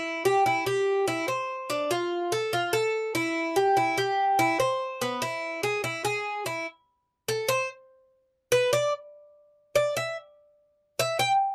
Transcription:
X:1
M:4/4
L:1/8
Q:1/4=145
K:Ephr
V:1 name="Cuban tres"
E G E G2 E c2 | D F2 A F A2 E- | E G E G2 E c2 | B, E2 ^G E G2 E |
z3 A c z3 | z B d z4 d | e z4 e g z |]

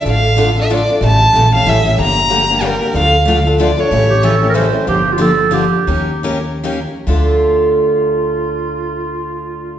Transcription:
X:1
M:3/4
L:1/16
Q:"Swing" 1/4=187
K:Dm
V:1 name="Violin"
f6 e2 d4 | a6 f2 e4 | b8 B4 | f6 z2 d2 ^c2- |
^c8 z4 | z12 | z12 | z12 |
z12 |]
V:2 name="Clarinet"
z12 | z12 | z12 | z12 |
z2 G2 A3 B ^B4 | G3 F A4 G4- | G4 z8 | F12- |
F12 |]
V:3 name="Steel-string acoustic guitar"
[D,A,DFA]2 z2 [D,A,DFA]2 [DFA]2 [D,A,DFA]2 [DFA]2 | [^C,E,A,^CG]2 z2 [C,E,A,CG]2 [A,CG]2 [C,E,A,CG]2 [A,CG]2 | [D,G,B,DG]2 z2 [D,G,B,DG]2 [B,DG]2 [D,G,B,DG]2 [B,DG]2 | [D,A,DFA]2 z2 [D,A,DFA]2 [DFA]2 [D,A,DFA]2 [DFA]2 |
[^C,E,A,^CG]2 z2 [C,E,A,CG]2 [A,CG]2 [C,E,A,CG]2 [A,CG]2 | [D,F,B,DG]2 z2 [D,F,B,DG]2 z2 [D,F,B,DG]2 z2 | [_E,B,_DGB]2 z2 [E,B,DGB]2 z2 [E,B,DGB]2 z2 | [D,A,DFA]12- |
[D,A,DFA]12 |]
V:4 name="Steel-string acoustic guitar"
[D,A,DFA]2 z2 [D,A,DFA]2 z2 [D,A,DFA]2 z2 | [E,G,^CEA]2 z2 [E,G,CEA]2 z2 [E,G,CEA]2 z2 | [D,G,B,DG]2 z2 [D,G,B,DG]2 z2 [D,G,B,DG]2 z2 | [D,A,DFA]2 z2 [D,A,DFA]2 z2 [D,A,DFA]2 z2 |
[E,G,^CEA]2 z2 [E,G,CEA]2 z2 [E,G,CEA]2 z2 | [D,F,B,DG]2 z2 [D,F,B,DG]2 z2 [D,F,B,DG]2 z2 | [_E,B,_DGB]2 z2 [E,B,DGB]2 z2 [E,B,DGB]2 z2 | [D,A,DFA]12- |
[D,A,DFA]12 |]
V:5 name="Upright bass" clef=bass
A,,,12 | A,,,4 B,,,4 A,,,4 | G,,,12 | D,,12 |
A,,,12 | G,,,12 | _E,,12 | D,,12- |
D,,12 |]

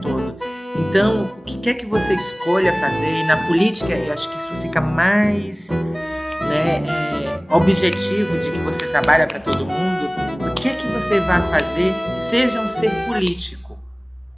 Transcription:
X:1
M:4/4
L:1/16
Q:1/4=128
K:Em
V:1 name="Bandoneon"
B A2 B8 z4 z | ^g2 b2 b2 a8 f2 | e ^d2 e4- e z8 | B2 ^d4 e2 g2 =f2 e =d2 c |
B12- B2 z2 | e2 f4 f e e2 ^d4 e2- | e12 f g2 f |]
V:2 name="Vibraphone"
z16 | z16 | z16 | z16 |
z4 G2 A2 B4 e3 z | z16 | z2 A4 B2 G3 A B4 |]
V:3 name="Violin"
B, A,2 B,8 z4 z | ^G2 B2 B2 A8 F2 | E ^D2 E4- E z8 | B,2 ^D4 E2 G2 =F2 E =D2 C |
B,12- B,2 z2 | E2 F4 F E E2 ^D4 E2- | E12 F G2 F |]
V:4 name="Grand piano" clef=bass
[C,,C,E,G,E]2 z4 [G,,,G,,C,E,G,E]2 [C,,C,A,B,E]2 z2 [C,,C,A,B,E]2 z2 | [B,,,B,,D,^G,B,E]2 z4 [B,,,B,,D,G,B,E]2 [A,,,A,,^C,A,B,E]2 z2 [E,,,E,,C,A,B,E]2 z2 | [B,,,B,,E,G,B,G]2 z4 [B,,,B,,E,G,B,G]2 [B,,,B,,^D,F,B,F]2 z2 [F,,,F,,D,F,B,F]2 z2 | [E,,E,G,B,F]2 z4 [B,,,B,,E,G,B,F]2 [D,,D,G,B,=F]2 z2 [D,,D,G,B,F]2 z2 |
[E,,E,G,CG]2 z4 [E,,E,G,CG]2 [E,,E,F,B,F]2 z2 [B,,,B,,E,F,B,F]2 z2 | [F,,E,F,A,^CF]2 z4 [^C,,^C,E,A,CF]2 [B,,,B,,E,G,B,G]2 z2 [B,,,B,,^D,F,B,F]2 z2 | [E,,E,G,B,F]2 z4 [B,,,B,,E,G,B,F]2 z4 [E,,E,G,B,F]2 z2 |]
V:5 name="Double bass" clef=bass
C,,2 z4 G,,,2 C,,2 z2 C,,2 z2 | B,,,2 z4 B,,,2 A,,,2 z2 E,,,2 z2 | B,,,2 z4 B,,,2 B,,,2 z2 F,,,2 z2 | E,,2 z4 B,,,2 D,,2 z2 D,,2 z2 |
E,,2 z4 E,,2 E,,2 z2 B,,,2 z2 | F,,,2 z4 ^C,,2 B,,,2 z2 B,,,2 z2 | E,,2 z4 B,,,2 z8 |]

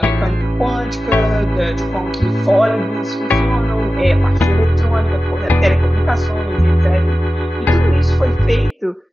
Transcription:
X:1
M:12/8
L:1/8
Q:3/8=55
K:Edor
V:1 name="Tonewheel organ"
[D=F^G=c] [^CE=GB]8- [CEGB]3 | [DF^GB]12 |]
V:2 name="Clean electric guitar"
[A,EGc] z2 [A,EGc] z4 z [A,EGc] z2 | [E,B,D^G] z2 [E,B,DG] z4 z [E,B,DG] z2 |]
V:3 name="Fingered electric bass" clef=bass
A,,,3 A,,,3 A,,3 A,,,2 F,,, | E,,,3 E,,,3 E,,3 E,,,2 ^G,,, |]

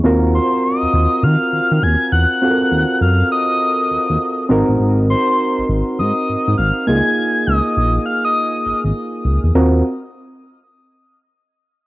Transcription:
X:1
M:4/4
L:1/16
Q:"Swing 16ths" 1/4=101
K:Ebdor
V:1 name="Soft synth lead"
z2 c'2 e'4 f'4 a'2 g'2- | g'4 f'2 e'8 z2 | z2 c'4 z2 e'4 f'2 a'2- | a'2 e'4 f' e'4 z4 z |
z16 |]
V:2 name="Synth keys"
[CFGB]16 | [CFG=AB]12- [CFGAB]2 [CEGB]2- | [CEGB]12- [CEGB]2 [B,EFA]2- | [B,EFA]12- [B,EFA]2 z2 |
[CFGB]2 z12 z2 |]
V:3 name="Analog synth bass" clef=bass
E,,3 z2 E,, E,, z E, z E, E, E,, z _F,, z | z2 E,, z G,,2 z4 E,, E,, z2 A,,, =A,,, | A,,,3 z2 A,,, A,,, z A,, z A,, A,, A,,, z D,, z | z2 D,, z B,,,2 z4 A,,, A,,, z2 D,, _F,, |
E,,2 z12 z2 |]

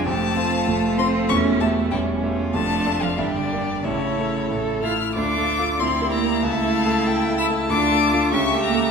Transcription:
X:1
M:2/4
L:1/16
Q:1/4=95
K:Aphr
V:1 name="Violin"
a6 c'2 | ^c'2 a2 g2 z2 | a3 f e d3 | ^c6 f'2 |
d'4 c'2 b2 | a6 e'2 | d'4 ^c'2 b2 |]
V:2 name="Violin"
G2 F6 | E4 E2 F2- | F4 G4 | A6 z2 |
z4 d4 | e2 f2 g2 a2- | a4 e4 |]
V:3 name="Viola"
C4 A,4- | A,4 ^C4 | D4 D4 | E4 A2 E2 |
F4 E4 | E8 | F4 G4 |]
V:4 name="Grand piano"
[F,,,F,,]2 [CFc]2 [F,,,F,,]2 [CFc]2 | [E,,,E,,]2 [A,Ge]2 [E,,,E,,]2 [A,Ge]2 | [F,,,F,,]2 [A,Ad]2 [G,,,G,,]2 [B,Gd]2 | [A,,,A,,]2 [A,EA]2 [A,,,A,,]2 [A,EA]2 |
(3D,,2 [A,FA]2 [A,FA]2 (3D,,2 [B,EG]2 [B,EG]2 | (3^C,,2 [A,EA]2 [A,EA]2 (3[A,EA]2 [A,EA]2 [A,EA]2 | (3D,,2 [A,FA]2 [A,FA]2 (3^C,,2 [A,GA]2 [A,GA]2 |]
V:5 name="Cello"
A,6 C2 | ^C2 A,2 G,2 z2 | A,3 F, E, D,3 | ^C,6 F2 |
D4 C2 B,2 | A,6 E2 | D4 ^C2 B,2 |]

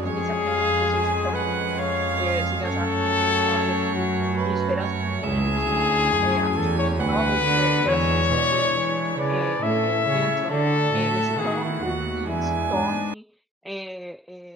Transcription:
X:1
M:3/4
L:1/16
Q:1/4=69
K:F#m
V:1 name="Violin"
c2 ^e2 g2 f2 e4 | c8 B2 c2 | [K:A] e4 g4 f4 | e2 d2 c2 B2 A2 c2 |
d2 e2 f4 g4 |]
V:2 name="Trumpet"
G6 B2 c3 z | A6 F2 z4 | [K:A] G6 A c B4 | c6 d2 e4 |
A4 G E F2 E2 D2 |]
V:3 name="Pipe organ"
[G,CG]12 | [A,CF]12 | [K:A] [A,CE]8 [B,F]4 | [G,DE]8 [A,CE]4 |
[A,F]4 [A,B,F]4 [G,B,D]4 |]
V:4 name="Pipe organ" clef=bass
^E,,12 | F,,12 | [K:A] C,,2 D,,2 F,,2 E,,2 D,,2 D,2 | E,,2 B,,2 E,2 C,2 A,,2 C,2 |
D,2 A,,2 ^D,2 ^D,,2 E,,2 G,,2 |]
V:5 name="Cello" clef=bass
^E,,12 | F,,12 | [K:A] C,,2 D,,2 F,,2 E,,2 D,,2 D,2 | E,,2 B,,2 E,2 C,2 A,,2 C,2 |
D,2 A,,2 ^D,2 ^D,,2 E,,2 G,,2 |]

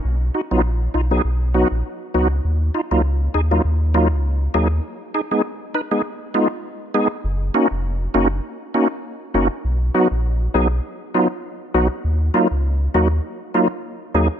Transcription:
X:1
M:4/4
L:1/16
Q:"Swing 16ths" 1/4=100
K:F#
V:1 name="Tonewheel organ"
z2 [DF] [F,B,DE] z2 [DE] [F,B,DG] z2 [F,B,DF] z3 [F,B,DF] z | z2 [DE] [F,A,DE] z2 [DG] [F,A,DE] z2 [F,A,DE] z3 [F,A,DG] z | z2 [DG] [G,B,DG] z2 [DB] [G,B,DG] z2 [G,B,DE] z3 [G,B,DG] z | z2 [A,CDF] z3 [A,CDF] z3 [A,CDF] z3 [A,CDF] z |
z2 [F,B,DF] z3 [F,B,DG] z3 [F,B,DE] z3 [F,B,DF] z | z2 [F,A,DE] z3 [F,A,DF] z3 [F,A,DE] z3 [F,A,DG] z |]
V:2 name="Sub bass" clef=bass
B,,,2 z A,,,3 B,,,2 B,,,3 A,,, z2 C,,2 | D,,2 z C,,3 D,,2 D,,3 C,,3 D,,2 | z16 | F,,,2 z E,,,3 F,,,2 z6 F,,, z |
B,,,2 z A,,,3 B,,,2 z6 B,,, z | D,,2 z C,,3 D,,2 z6 D,, z |]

